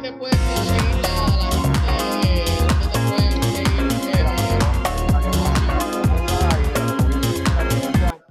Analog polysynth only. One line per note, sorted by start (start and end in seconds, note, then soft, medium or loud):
0.32 1.02 F#3 medium
0.32 1.02 A#3 medium
0.32 1.03 C4 medium
0.32 1.03 F5 medium
1.40 1.49 F#3 medium
1.40 1.50 A#3 medium
1.40 1.50 C#4 medium
1.40 1.50 F4 loud
1.51 1.62 F#3 medium
1.51 1.62 A#3 medium
1.51 1.62 C#4 medium
1.51 1.62 F4 loud
1.64 1.73 F#3 medium
1.64 1.74 A#3 medium
1.64 1.74 C#4 medium
1.64 1.74 F4 medium
2.23 2.35 G#3 medium
2.23 2.35 C4 medium
3.18 3.36 G#3 medium
3.18 3.37 C4 medium
3.18 3.37 C#4 medium
3.18 3.37 F4 medium
3.42 3.54 G#3 medium
3.42 3.54 C4 medium
3.42 3.54 C#4 medium
3.42 3.54 F4 medium
3.78 3.88 G#3 medium
3.78 3.88 C4 medium
3.78 3.88 C#4 medium
3.78 3.88 F4 loud
3.89 4.08 G#3 medium
3.89 4.08 C4 medium
3.89 4.08 C#4 medium
3.89 4.08 F4 loud
4.14 4.84 A#3 medium
4.14 4.84 C4 medium
4.14 4.84 F5 medium
5.21 5.31 F#3 medium
5.21 5.31 A#3 medium
5.21 5.31 C#4 medium
5.21 5.31 F4 loud
5.32 5.43 F#3 medium
5.32 5.43 A#3 medium
5.32 5.43 C#4 medium
5.32 5.44 F4 loud
5.45 5.55 F#3 medium
5.45 5.55 A#3 medium
5.45 5.55 C#4 medium
5.45 5.55 F4 medium
5.56 6.01 G#3 loud
5.56 6.01 C4 medium
5.56 6.02 D#4 medium
5.56 6.02 F4 loud
6.04 6.16 C4 medium
6.04 6.16 D#4 medium
6.99 7.17 G#3 medium
6.99 7.17 C4 medium
6.99 7.18 C#4 medium
6.99 7.18 F4 medium
7.23 7.35 G#3 medium
7.23 7.35 C4 medium
7.23 7.35 C#4 medium
7.23 7.35 F4 medium
7.59 7.69 G#3 medium
7.59 7.69 C4 medium
7.59 7.69 C#4 medium
7.59 7.69 F4 loud
7.70 7.89 G#3 medium
7.70 7.89 C4 medium
7.70 7.89 C#4 medium
7.70 7.89 F4 medium
7.95 8.10 C4 medium